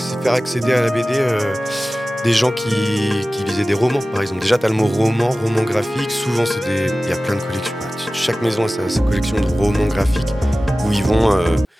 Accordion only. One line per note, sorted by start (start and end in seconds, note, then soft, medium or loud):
0.00 0.59 C3 medium
0.00 0.59 F3 medium
0.00 0.59 D#4 medium
0.00 0.59 G4 medium
0.00 0.59 A4 medium
0.61 2.68 C#3 medium
0.61 6.84 A#3 medium
0.61 2.68 G#4 medium
0.61 6.84 A#4 medium
2.70 4.77 D#3 medium
4.79 6.85 C#3 medium
4.79 6.85 G#4 medium
6.87 8.94 C3 medium
6.87 8.94 F3 medium
6.87 8.94 D#4 medium
6.87 8.94 G4 medium
6.87 8.94 A4 medium
8.96 11.65 A#2 medium
8.96 11.03 G#3 medium
8.96 11.03 C#4 medium
11.05 11.65 A#3 medium
11.05 11.65 D#4 medium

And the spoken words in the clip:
faire accéder à la BD euh, des gens qui, lisaient des romans, par exemple. Déjà, tu as le mot roman, roman graphique. Souvent, c'est des, il y a plein de collections. Chaque maison a sa, collection de romans graphiques où ils vont euh,